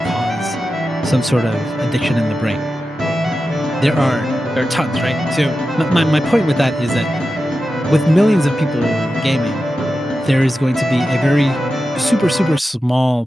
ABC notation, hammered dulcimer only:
X:1
M:6/8
L:1/16
Q:3/8=124
K:Dmix
V:1 name="Hammered dulcimer"
F3 G G2 F2 E2 D2 | D3 z E2 D3 D3 | D8- D2 z2 | E3 F E2 D3 C B,2 |
D3 C D2 B,6 | E3 F E2 D3 C B,2 | D2 D2 E2 D6 | E3 F E2 D3 C B,2 |
D3 C D2 B,4 D2 | E3 z E2 D3 C D2 | D8 z4 | E3 F E2 D3 C3 |
D3 C D2 B,2 C2 D2 |]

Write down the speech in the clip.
cause some sort of addiction in the brain? Mm-hmm. There are there are tons right? So my, my, my point with that is that with millions of people gaming there is going to be a very super super small